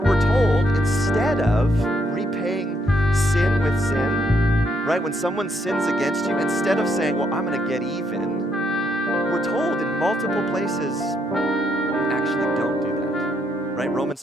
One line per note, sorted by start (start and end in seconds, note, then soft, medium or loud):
0.00 0.02 G3 medium
0.00 1.01 G3 medium
0.00 0.04 A#3 medium
0.00 1.01 A#3 medium
0.00 0.05 D4 medium
0.00 0.07 F4 medium
0.00 1.13 A4 medium
0.05 1.43 G1 loud
0.05 1.02 D4 medium
0.05 1.03 F4 medium
0.05 0.59 A#4 loud
0.05 1.04 A#4 loud
0.64 1.43 G4 medium
1.07 1.74 G3 medium
1.07 1.75 A#3 medium
1.07 1.75 D4 medium
1.12 1.76 F4 medium
1.12 1.77 A4 medium
1.46 1.78 A1 medium
1.79 3.10 G3 medium
1.79 3.11 A#3 medium
1.79 3.11 D4 medium
1.79 2.02 F4 medium
1.84 3.12 F4 medium
1.84 3.13 A4 medium
2.88 4.25 G1 medium
2.88 3.55 G4 loud
3.43 3.88 G3 medium
3.43 3.89 A#3 medium
3.43 3.90 D4 medium
3.48 3.90 F4 medium
3.48 3.91 A4 medium
3.60 3.79 A#4 medium
3.81 3.93 A#4 medium
3.92 5.22 G3 medium
3.92 4.02 A3 medium
3.92 5.24 D4 medium
3.92 4.60 G4 medium
3.97 5.26 A#3 medium
3.97 5.25 F4 medium
3.97 5.25 G4 medium
4.30 4.61 A1 medium
4.65 4.97 F4 medium
5.68 6.19 G3 medium
5.68 6.20 A#3 medium
5.68 6.21 D4 medium
5.68 6.24 A#4 medium
5.73 6.21 F4 medium
5.73 6.22 A#4 loud
6.25 6.70 G3 medium
6.25 6.71 A#3 medium
6.25 6.72 D4 medium
6.29 6.73 F4 medium
6.29 7.08 G4 medium
6.29 6.74 A4 medium
6.72 8.03 G3 medium
6.72 8.04 A#3 medium
6.72 8.05 D4 medium
6.78 8.06 F4 medium
6.78 8.07 C5 medium
7.49 7.68 F4 medium
8.13 8.95 G3 medium
8.13 8.96 A#3 medium
8.13 8.97 D4 medium
8.18 8.98 F4 medium
8.18 8.99 A4 medium
8.53 9.19 G4 loud
9.07 10.17 G3 medium
9.07 10.18 A#3 medium
9.07 10.19 D4 medium
9.12 10.20 F4 medium
9.12 10.20 C5 medium
9.24 9.43 A#4 medium
9.45 9.57 A#4 medium
9.59 10.25 G4 medium
10.26 11.24 G3 medium
10.26 11.25 A#3 medium
10.26 11.26 D4 medium
10.26 10.61 F4 medium
10.31 11.27 F4 medium
10.31 11.28 A4 medium
10.65 10.98 A5 medium
11.00 11.33 F5 medium
11.31 11.83 G3 loud
11.31 11.84 C4 medium
11.31 11.85 D4 medium
11.35 11.85 D#4 medium
11.35 11.89 A#4 loud
11.35 11.86 A#4 loud
11.89 12.34 G3 medium
11.89 12.35 C4 medium
11.89 12.36 D4 medium
11.93 12.37 D#4 medium
11.93 12.72 G4 medium
11.93 12.38 G4 medium
12.38 13.69 G3 medium
12.38 13.70 C4 medium
12.38 13.70 D4 medium
12.43 13.71 D#4 medium
12.43 13.72 C5 medium
13.13 13.32 F4 medium
13.79 14.13 G3 medium
13.79 14.13 C4 medium
13.79 14.13 D4 medium
13.85 14.13 D#4 medium
13.85 14.13 F4 medium